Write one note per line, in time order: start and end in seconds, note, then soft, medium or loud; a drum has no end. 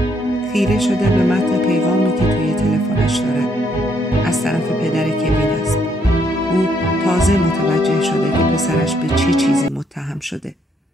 0.00 2.93 G#3 soft
0.00 1.40 B3 medium
0.00 2.94 B3 soft
0.00 0.25 D#4 soft
0.00 0.25 G#4 soft
0.00 2.93 D#5 soft
0.65 0.74 G#1 soft
0.65 0.73 G#4 soft
0.65 0.74 G#4 soft
1.04 1.13 G#1 soft
1.04 1.41 D#4 soft
1.04 1.40 G#4 soft
1.43 2.20 D#4 medium
2.20 2.28 G#1 soft
2.20 2.95 G#3 medium
2.20 2.56 D#4 soft
2.20 2.56 G#4 medium
2.58 2.67 G#1 soft
2.58 2.66 G#4 soft
2.58 2.66 B4 soft
2.96 3.05 G#1 soft
2.96 6.03 B2 soft
2.96 6.02 G#3 soft
2.96 4.51 B3 medium
2.96 3.33 D#4 soft
2.96 3.32 G#4 soft
2.96 6.02 D#5 soft
3.74 3.82 G#1 soft
3.74 3.82 G#4 soft
4.12 4.20 G#1 medium
4.12 4.49 D#4 soft
4.12 4.48 G#4 medium
4.51 4.90 A#3 medium
4.90 6.05 D#4 medium
5.29 5.37 G#1 medium
5.29 5.65 D#4 soft
5.29 5.65 G#4 medium
5.67 5.76 G#1 soft
5.67 5.76 G#4 soft
5.67 5.75 B4 soft
6.05 6.13 E2 soft
6.05 8.94 G3 medium
6.05 8.94 B3 medium
6.05 6.41 E4 soft
6.05 7.55 E4 medium
6.05 6.41 G4 medium
6.05 9.06 E5 soft
6.05 taiko medium
6.82 6.90 E2 soft
6.82 6.90 G4 soft
6.82 6.91 G4 soft
7.19 7.28 E2 medium
7.19 7.55 E4 medium
7.19 7.55 G4 soft
7.19 taiko soft
7.59 8.35 G4 medium
8.34 8.42 E2 medium
8.34 9.11 B3 medium
8.34 8.70 E4 medium
8.34 8.70 G4 medium
8.72 8.81 E2 soft
8.72 8.80 G4 soft
8.72 8.81 B4 soft
9.10 9.19 E2 medium
9.10 9.68 G3 medium
9.10 9.68 B3 medium
9.10 9.68 C#4 medium
9.10 9.46 E4 soft
9.10 9.46 G4 medium
9.10 9.68 E5 medium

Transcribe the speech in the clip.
خیره شده به متن پیغامی که توی تلفنش دارد. از طرف پدر کوین است. او تازه متوجه شده که پسرش به چه چیزی متهم شده.